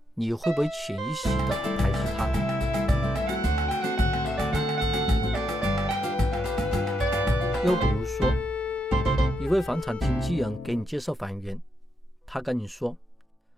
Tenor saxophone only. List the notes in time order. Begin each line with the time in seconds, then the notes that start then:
1.25 E4
3.44 F#4
4.54 A4
5.64 B4
7.82 A4
9.47 G4
9.73 A4
10.02 G4